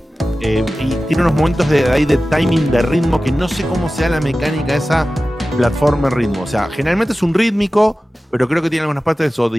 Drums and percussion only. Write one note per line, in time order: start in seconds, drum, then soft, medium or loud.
0.20 kick loud
0.20 closed hi-hat medium
0.44 closed hi-hat medium
0.67 snare loud
0.67 closed hi-hat medium
0.91 closed hi-hat medium
1.14 kick medium
1.14 closed hi-hat medium
1.38 kick loud
1.38 closed hi-hat medium
1.62 snare loud
1.62 closed hi-hat medium
1.74 mid tom medium
1.86 kick medium
1.86 closed hi-hat medium
1.86 mid tom medium
2.09 kick loud
2.09 closed hi-hat medium
2.33 closed hi-hat medium
2.56 snare loud
2.56 closed hi-hat medium
2.80 closed hi-hat medium
3.03 kick medium
3.03 closed hi-hat medium
3.27 kick medium
3.27 closed hi-hat medium
3.51 snare loud
3.51 closed hi-hat medium
3.63 mid tom medium
3.75 closed hi-hat medium
3.75 mid tom medium
3.98 kick loud
3.98 closed hi-hat medium
4.22 closed hi-hat medium
4.45 snare loud
4.45 closed hi-hat medium
4.69 closed hi-hat medium
4.92 kick medium
4.92 closed hi-hat medium
5.16 kick loud
5.16 closed hi-hat medium
5.40 snare loud
5.40 closed hi-hat medium
5.52 mid tom medium
5.63 kick medium
5.63 closed hi-hat medium
5.63 mid tom medium
5.87 kick loud
5.87 closed hi-hat medium
6.11 closed hi-hat medium
6.34 snare loud
6.34 closed hi-hat medium
6.58 closed hi-hat medium
6.81 kick medium
6.81 closed hi-hat medium
7.05 kick loud
7.05 closed hi-hat medium
7.17 mid tom medium
7.29 snare loud
7.29 closed hi-hat medium
7.41 mid tom medium
7.52 closed hi-hat medium
7.52 mid tom loud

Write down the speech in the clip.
eh, y tiene unos momentos de, ahí de timing, de ritmo, que no sé cómo sea la mecánica esa plataforma en ritmo. O sea, generalmente es un rítmico, pero creo que tiene algunas partes de, eso, de